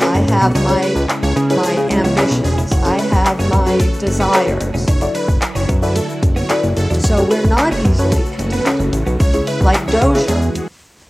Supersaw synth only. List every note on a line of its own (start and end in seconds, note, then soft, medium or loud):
0.55 0.75 C#5 loud
0.82 1.02 B4 medium
1.23 1.33 C#5 medium
1.50 1.60 B4 medium
1.64 1.74 G#4 loud
2.04 2.14 C#5 medium
2.17 2.28 B4 medium
2.45 2.55 G#4 medium
2.71 2.92 C#5 loud
2.99 3.19 B4 medium
3.39 3.49 C#5 medium
3.66 3.76 B4 medium
3.80 3.90 A4 medium
4.20 4.40 B4 medium
4.88 5.08 C#5 loud
5.15 5.35 B4 medium
5.56 5.66 C#5 medium
5.83 5.93 B4 medium
5.96 6.06 A4 medium
6.37 6.47 C#5 medium
6.50 6.60 B4 medium
6.77 6.87 A4 medium
7.04 7.24 C#5 loud
7.31 7.51 B4 medium
7.72 7.82 C#5 medium
7.99 8.09 B4 medium
8.12 8.22 A4 medium
8.53 8.73 B4 medium
9.20 9.40 C#5 loud
9.47 9.67 B4 medium
9.88 9.98 C#5 medium
10.15 10.25 B4 medium
10.29 10.39 G#4 medium